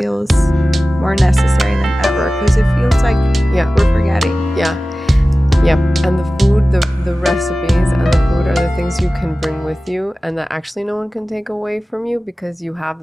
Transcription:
0.30 D2 F3 C4 E4, kick, closed hi-hat
0.73 closed hi-hat
1.18 C2, closed hi-hat
1.38 C4 A4
1.60 E4 C5, finger snap, closed hi-hat
1.84 C4 A4
2.04 F4 D5, closed hi-hat
2.48 B1, kick, closed hi-hat
2.91 C2 A#3 C#4 E4 G4 E5, kick, closed hi-hat
3.35 closed hi-hat
3.77 E2 E4 C5, kick, closed hi-hat
4.21 C#4 A#4, finger snap, closed hi-hat
4.65 closed hi-hat
5.09 C#2, kick, closed hi-hat
5.52 D2 F3 C4 E4, kick, closed hi-hat
5.96 closed hi-hat
6.40 C2, closed hi-hat
6.82 finger snap, closed hi-hat
7.26 F4 D5, closed hi-hat
7.69 B1 F3 C4 E4, kick, closed hi-hat
8.06 D#5
8.12 C2 E3 A#3 C#4 G4 E5, kick, closed hi-hat
8.56 A4 F5, closed hi-hat
8.99 C#2, kick, closed hi-hat
9.43 G4 E5, finger snap, closed hi-hat
9.86 closed hi-hat
10.30 B1, kick, closed hi-hat

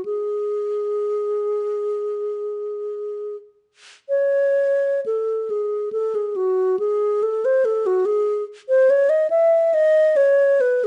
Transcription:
0.05 G#4
4.09 C#5
5.06 A4
5.50 G#4
5.92 A4
6.15 G#4
6.36 F#4
6.79 G#4
7.23 A4
7.45 C5
7.65 A4
7.86 F#4
8.05 G#4
8.69 C5
8.90 C#5
9.09 D#5
9.30 E5
9.74 D#5
10.16 C#5
10.61 B4

